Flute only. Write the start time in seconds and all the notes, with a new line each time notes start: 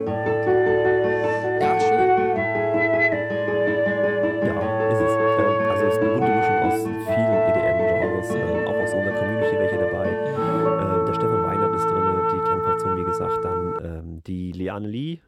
0.07 D5
1.60 F#5
2.35 E5
3.12 D5
4.61 C#5
6.19 F#5
7.06 E5
8.01 D5
10.34 A4